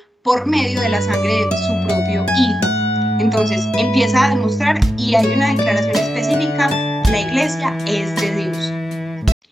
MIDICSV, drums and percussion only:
0, 0, Header, 1, 2, 480
1, 0, Start_track
1, 0, Tempo, 742574
1, 237, Time_signature, 6, 3, 24, 8
1, 6025, End_track
2, 0, Start_track
2, 0, Title_t, "Drums"
2, 3113, Note_on_c, 9, 42, 55
2, 3116, Note_on_c, 9, 36, 73
2, 3178, Note_off_c, 9, 42, 0
2, 3181, Note_off_c, 9, 36, 0
2, 3353, Note_on_c, 9, 42, 45
2, 3418, Note_off_c, 9, 42, 0
2, 3592, Note_on_c, 9, 42, 39
2, 3657, Note_off_c, 9, 42, 0
2, 3833, Note_on_c, 9, 42, 55
2, 3844, Note_on_c, 9, 37, 79
2, 3898, Note_off_c, 9, 42, 0
2, 3909, Note_off_c, 9, 37, 0
2, 4075, Note_on_c, 9, 42, 46
2, 4139, Note_off_c, 9, 42, 0
2, 4317, Note_on_c, 9, 42, 43
2, 4381, Note_off_c, 9, 42, 0
2, 4555, Note_on_c, 9, 36, 80
2, 4556, Note_on_c, 9, 42, 64
2, 4620, Note_off_c, 9, 36, 0
2, 4621, Note_off_c, 9, 42, 0
2, 4796, Note_on_c, 9, 42, 45
2, 4861, Note_off_c, 9, 42, 0
2, 5037, Note_on_c, 9, 42, 41
2, 5102, Note_off_c, 9, 42, 0
2, 5273, Note_on_c, 9, 42, 55
2, 5284, Note_on_c, 9, 37, 69
2, 5337, Note_off_c, 9, 42, 0
2, 5348, Note_off_c, 9, 37, 0
2, 5514, Note_on_c, 9, 42, 46
2, 5579, Note_off_c, 9, 42, 0
2, 5758, Note_on_c, 9, 42, 46
2, 5822, Note_off_c, 9, 42, 0
2, 5995, Note_on_c, 9, 42, 58
2, 5996, Note_on_c, 9, 36, 85
2, 6025, Note_off_c, 9, 36, 0
2, 6025, Note_off_c, 9, 42, 0
2, 6025, End_track
0, 0, End_of_file